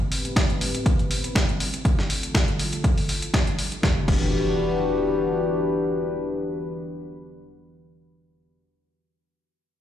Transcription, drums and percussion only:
0, 0, Header, 1, 2, 480
1, 0, Start_track
1, 0, Key_signature, 1, "minor"
1, 0, Tempo, 495868
1, 1791, Time_signature, 4, 2, 24, 8
1, 9487, End_track
2, 0, Start_track
2, 0, Title_t, "Drums"
2, 113, Note_on_c, 9, 46, 102
2, 209, Note_off_c, 9, 46, 0
2, 242, Note_on_c, 9, 42, 49
2, 339, Note_off_c, 9, 42, 0
2, 351, Note_on_c, 9, 36, 119
2, 353, Note_on_c, 9, 42, 57
2, 355, Note_on_c, 9, 38, 113
2, 448, Note_off_c, 9, 36, 0
2, 449, Note_off_c, 9, 42, 0
2, 452, Note_off_c, 9, 38, 0
2, 482, Note_on_c, 9, 42, 33
2, 579, Note_off_c, 9, 42, 0
2, 593, Note_on_c, 9, 46, 104
2, 689, Note_off_c, 9, 46, 0
2, 722, Note_on_c, 9, 42, 50
2, 819, Note_off_c, 9, 42, 0
2, 831, Note_on_c, 9, 36, 121
2, 832, Note_on_c, 9, 42, 60
2, 928, Note_off_c, 9, 36, 0
2, 929, Note_off_c, 9, 42, 0
2, 962, Note_on_c, 9, 42, 34
2, 1058, Note_off_c, 9, 42, 0
2, 1071, Note_on_c, 9, 46, 101
2, 1168, Note_off_c, 9, 46, 0
2, 1202, Note_on_c, 9, 42, 47
2, 1299, Note_off_c, 9, 42, 0
2, 1311, Note_on_c, 9, 36, 111
2, 1313, Note_on_c, 9, 42, 60
2, 1315, Note_on_c, 9, 38, 116
2, 1408, Note_off_c, 9, 36, 0
2, 1409, Note_off_c, 9, 42, 0
2, 1411, Note_off_c, 9, 38, 0
2, 1442, Note_on_c, 9, 42, 34
2, 1539, Note_off_c, 9, 42, 0
2, 1552, Note_on_c, 9, 46, 102
2, 1649, Note_off_c, 9, 46, 0
2, 1682, Note_on_c, 9, 42, 45
2, 1778, Note_off_c, 9, 42, 0
2, 1791, Note_on_c, 9, 36, 114
2, 1792, Note_on_c, 9, 42, 59
2, 1888, Note_off_c, 9, 36, 0
2, 1889, Note_off_c, 9, 42, 0
2, 1923, Note_on_c, 9, 38, 34
2, 2020, Note_off_c, 9, 38, 0
2, 2032, Note_on_c, 9, 46, 100
2, 2129, Note_off_c, 9, 46, 0
2, 2161, Note_on_c, 9, 42, 46
2, 2257, Note_off_c, 9, 42, 0
2, 2271, Note_on_c, 9, 36, 109
2, 2271, Note_on_c, 9, 42, 57
2, 2274, Note_on_c, 9, 38, 107
2, 2367, Note_off_c, 9, 36, 0
2, 2368, Note_off_c, 9, 42, 0
2, 2370, Note_off_c, 9, 38, 0
2, 2401, Note_on_c, 9, 42, 33
2, 2498, Note_off_c, 9, 42, 0
2, 2511, Note_on_c, 9, 46, 96
2, 2608, Note_off_c, 9, 46, 0
2, 2640, Note_on_c, 9, 42, 47
2, 2737, Note_off_c, 9, 42, 0
2, 2750, Note_on_c, 9, 36, 110
2, 2751, Note_on_c, 9, 42, 54
2, 2847, Note_off_c, 9, 36, 0
2, 2848, Note_off_c, 9, 42, 0
2, 2881, Note_on_c, 9, 46, 57
2, 2977, Note_off_c, 9, 46, 0
2, 2991, Note_on_c, 9, 46, 93
2, 3088, Note_off_c, 9, 46, 0
2, 3121, Note_on_c, 9, 42, 45
2, 3217, Note_off_c, 9, 42, 0
2, 3230, Note_on_c, 9, 36, 114
2, 3232, Note_on_c, 9, 42, 56
2, 3234, Note_on_c, 9, 38, 108
2, 3327, Note_off_c, 9, 36, 0
2, 3329, Note_off_c, 9, 42, 0
2, 3331, Note_off_c, 9, 38, 0
2, 3361, Note_on_c, 9, 42, 32
2, 3458, Note_off_c, 9, 42, 0
2, 3471, Note_on_c, 9, 46, 98
2, 3568, Note_off_c, 9, 46, 0
2, 3601, Note_on_c, 9, 42, 45
2, 3697, Note_off_c, 9, 42, 0
2, 3710, Note_on_c, 9, 36, 100
2, 3711, Note_on_c, 9, 38, 80
2, 3807, Note_off_c, 9, 36, 0
2, 3807, Note_off_c, 9, 38, 0
2, 3950, Note_on_c, 9, 36, 101
2, 3951, Note_on_c, 9, 49, 73
2, 4047, Note_off_c, 9, 36, 0
2, 4048, Note_off_c, 9, 49, 0
2, 9487, End_track
0, 0, End_of_file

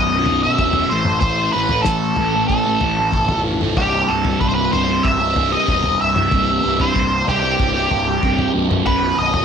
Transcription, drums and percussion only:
0, 0, Header, 1, 2, 480
1, 0, Start_track
1, 0, Tempo, 636267
1, 936, Time_signature, 4, 2, 24, 8
1, 7128, End_track
2, 0, Start_track
2, 0, Title_t, "Drums"
2, 195, Note_on_c, 9, 43, 82
2, 271, Note_off_c, 9, 43, 0
2, 442, Note_on_c, 9, 36, 89
2, 518, Note_off_c, 9, 36, 0
2, 551, Note_on_c, 9, 43, 74
2, 627, Note_off_c, 9, 43, 0
2, 792, Note_on_c, 9, 47, 72
2, 868, Note_off_c, 9, 47, 0
2, 912, Note_on_c, 9, 43, 80
2, 922, Note_on_c, 9, 36, 99
2, 987, Note_off_c, 9, 43, 0
2, 997, Note_off_c, 9, 36, 0
2, 1275, Note_on_c, 9, 43, 78
2, 1350, Note_off_c, 9, 43, 0
2, 1392, Note_on_c, 9, 38, 74
2, 1402, Note_on_c, 9, 36, 98
2, 1467, Note_off_c, 9, 38, 0
2, 1477, Note_off_c, 9, 36, 0
2, 1632, Note_on_c, 9, 43, 74
2, 1707, Note_off_c, 9, 43, 0
2, 1883, Note_on_c, 9, 36, 95
2, 1958, Note_off_c, 9, 36, 0
2, 2119, Note_on_c, 9, 43, 81
2, 2194, Note_off_c, 9, 43, 0
2, 2355, Note_on_c, 9, 47, 66
2, 2365, Note_on_c, 9, 36, 94
2, 2430, Note_off_c, 9, 47, 0
2, 2440, Note_off_c, 9, 36, 0
2, 2479, Note_on_c, 9, 43, 74
2, 2479, Note_on_c, 9, 47, 68
2, 2554, Note_off_c, 9, 43, 0
2, 2554, Note_off_c, 9, 47, 0
2, 2723, Note_on_c, 9, 47, 72
2, 2798, Note_off_c, 9, 47, 0
2, 2842, Note_on_c, 9, 43, 78
2, 2844, Note_on_c, 9, 36, 101
2, 2917, Note_off_c, 9, 43, 0
2, 2920, Note_off_c, 9, 36, 0
2, 3203, Note_on_c, 9, 43, 87
2, 3279, Note_off_c, 9, 43, 0
2, 3326, Note_on_c, 9, 36, 97
2, 3402, Note_off_c, 9, 36, 0
2, 3569, Note_on_c, 9, 43, 80
2, 3644, Note_off_c, 9, 43, 0
2, 3807, Note_on_c, 9, 36, 101
2, 3882, Note_off_c, 9, 36, 0
2, 4045, Note_on_c, 9, 43, 81
2, 4120, Note_off_c, 9, 43, 0
2, 4287, Note_on_c, 9, 36, 92
2, 4362, Note_off_c, 9, 36, 0
2, 4402, Note_on_c, 9, 43, 74
2, 4477, Note_off_c, 9, 43, 0
2, 4646, Note_on_c, 9, 47, 76
2, 4721, Note_off_c, 9, 47, 0
2, 4763, Note_on_c, 9, 43, 76
2, 4769, Note_on_c, 9, 36, 104
2, 4838, Note_off_c, 9, 43, 0
2, 4844, Note_off_c, 9, 36, 0
2, 5128, Note_on_c, 9, 43, 81
2, 5203, Note_off_c, 9, 43, 0
2, 5249, Note_on_c, 9, 36, 99
2, 5324, Note_off_c, 9, 36, 0
2, 5491, Note_on_c, 9, 43, 74
2, 5567, Note_off_c, 9, 43, 0
2, 5730, Note_on_c, 9, 36, 101
2, 5806, Note_off_c, 9, 36, 0
2, 5968, Note_on_c, 9, 43, 76
2, 6044, Note_off_c, 9, 43, 0
2, 6208, Note_on_c, 9, 36, 102
2, 6284, Note_off_c, 9, 36, 0
2, 6327, Note_on_c, 9, 43, 80
2, 6402, Note_off_c, 9, 43, 0
2, 6571, Note_on_c, 9, 47, 76
2, 6646, Note_off_c, 9, 47, 0
2, 6684, Note_on_c, 9, 43, 82
2, 6688, Note_on_c, 9, 36, 106
2, 6759, Note_off_c, 9, 43, 0
2, 6763, Note_off_c, 9, 36, 0
2, 7045, Note_on_c, 9, 43, 84
2, 7120, Note_off_c, 9, 43, 0
2, 7128, End_track
0, 0, End_of_file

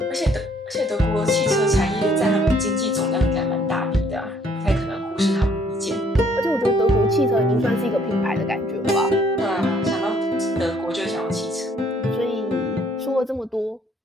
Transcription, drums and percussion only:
0, 0, Header, 1, 2, 480
1, 0, Start_track
1, 0, Key_signature, 0, "major"
1, 0, Tempo, 735294
1, 1135, Time_signature, 4, 2, 24, 8
1, 8647, End_track
2, 0, Start_track
2, 0, Title_t, "Drums"
2, 173, Note_on_c, 9, 36, 72
2, 238, Note_off_c, 9, 36, 0
2, 653, Note_on_c, 9, 36, 69
2, 718, Note_off_c, 9, 36, 0
2, 1134, Note_on_c, 9, 36, 68
2, 1199, Note_off_c, 9, 36, 0
2, 1615, Note_on_c, 9, 36, 70
2, 1680, Note_off_c, 9, 36, 0
2, 2096, Note_on_c, 9, 36, 71
2, 2161, Note_off_c, 9, 36, 0
2, 2576, Note_on_c, 9, 36, 67
2, 2641, Note_off_c, 9, 36, 0
2, 3056, Note_on_c, 9, 36, 69
2, 3121, Note_off_c, 9, 36, 0
2, 3537, Note_on_c, 9, 36, 74
2, 3602, Note_off_c, 9, 36, 0
2, 4017, Note_on_c, 9, 36, 76
2, 4082, Note_off_c, 9, 36, 0
2, 4498, Note_on_c, 9, 36, 71
2, 4564, Note_off_c, 9, 36, 0
2, 8647, End_track
0, 0, End_of_file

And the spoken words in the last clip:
而且德而且德国汽车产业在他们经济总量应该蛮大笔的、啊，也不太可能忽视他们的意见。而且我觉得德国汽车已经算是一个品牌的感觉了吧。对啊，想到德国就想到汽车。所以说了这么多，